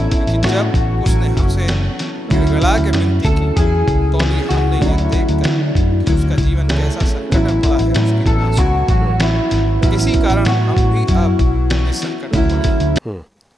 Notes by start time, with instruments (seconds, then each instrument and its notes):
Already playing: steel-string acoustic guitar A2 F#3 C#4 E4, synth keys B3 C#4 E4 A4, clean electric guitar E4
0.11 kick, closed hi-hat
0.27 fingered electric bass A1, closed hi-hat
0.43 fingered electric bass A2, clean electric guitar F#4, snare, closed hi-hat
0.74 fingered electric bass A1, kick, closed hi-hat
1.05 fingered electric bass A1, steel-string acoustic guitar A2 F#3 C#4 E4, kick, closed hi-hat
1.37 fingered electric bass F#1, steel-string acoustic guitar F#3 C#4 E4, kick, closed hi-hat
1.68 snare, closed hi-hat
1.99 snare, closed hi-hat
2.28 fingered electric bass D2, steel-string acoustic guitar D3 F#3, synth keys A3 C#4 E4, clean electric guitar E4, kick, closed hi-hat
2.32 steel-string acoustic guitar C#4 E4, synth keys F#4
2.47 closed hi-hat
2.61 kick, closed hi-hat
2.78 fingered electric bass D2, closed hi-hat
2.93 fingered electric bass F#2, snare, closed hi-hat
3.25 fingered electric bass D2, clean electric guitar A4, kick, closed hi-hat
3.56 fingered electric bass E2, steel-string acoustic guitar F#3 C#4 E4, clean electric guitar G#4, kick, closed hi-hat
3.88 fingered electric bass C#2, kick, closed hi-hat
4.19 snare, closed hi-hat
4.49 fingered electric bass C#2, clean electric guitar F#4, snare, closed hi-hat
4.79 fingered electric bass D2, steel-string acoustic guitar D3 F#3, synth keys A3 C#4 E4, clean electric guitar E4, kick, closed hi-hat
4.83 steel-string acoustic guitar C#4 E4, synth keys F#4
4.98 closed hi-hat
5.12 kick, closed hi-hat
5.29 fingered electric bass D2, closed hi-hat
5.44 fingered electric bass D3, snare, closed hi-hat
5.64 clean electric guitar D4
5.75 fingered electric bass F#2, kick, closed hi-hat
6.06 fingered electric bass D2, steel-string acoustic guitar D3 F#3 C#4 E4, kick, closed hi-hat
6.37 fingered electric bass C#2, steel-string acoustic guitar F#3 C#4 E4, kick, closed hi-hat
6.68 synth keys A3 C#4 E4 G#4, snare, closed hi-hat
6.77 synth keys A4
7.00 kick, snare, closed hi-hat
7.30 fingered electric bass A1, steel-string acoustic guitar A2 F#3 C#4 E4, synth keys B3 C#4 E4, kick, closed hi-hat
7.34 clean electric guitar E4, synth keys F#4
7.48 closed hi-hat
7.63 kick, closed hi-hat
7.79 fingered electric bass A1, closed hi-hat
7.94 steel-string acoustic guitar A2 F#3 C#4 E4, fingered electric bass A2, snare, closed hi-hat
8.26 fingered electric bass A1, clean electric guitar A4, kick, closed hi-hat
8.57 fingered electric bass C#2, steel-string acoustic guitar A2 F#3 C#4 E4, clean electric guitar F#4, kick, closed hi-hat
8.88 fingered electric bass A1, steel-string acoustic guitar F#3 C#4 E4, clean electric guitar F#4, kick, closed hi-hat
9.20 clean electric guitar E4, snare, closed hi-hat
9.51 fingered electric bass G#1, snare, closed hi-hat
9.81 fingered electric bass A1, steel-string acoustic guitar A2 F#3 C#4 E4, synth keys B3 C#4 E4, clean electric guitar E4, kick, closed hi-hat
9.86 synth keys F#4
9.99 closed hi-hat
10.14 kick, closed hi-hat
10.30 fingered electric bass A1, closed hi-hat
10.45 steel-string acoustic guitar A2 F#3 C#4 E4, fingered electric bass A2, clean electric guitar F#4, snare, closed hi-hat
10.77 fingered electric bass A2, kick, closed hi-hat
11.07 fingered electric bass F#2, steel-string acoustic guitar A2 F#3 C#4 E4, kick, closed hi-hat
11.39 fingered electric bass B1, steel-string acoustic guitar F#3 C#4 E4, kick, closed hi-hat
11.70 snare, closed hi-hat
12.02 snare, closed hi-hat
12.31 fingered electric bass D2, steel-string acoustic guitar D3 F#3 C#4, synth keys A3 C#4 E4, kick, closed hi-hat
12.35 clean electric guitar E4, steel-string acoustic guitar E4, synth keys F#4
12.50 closed hi-hat
12.64 kick, closed hi-hat
12.80 fingered electric bass D2, closed hi-hat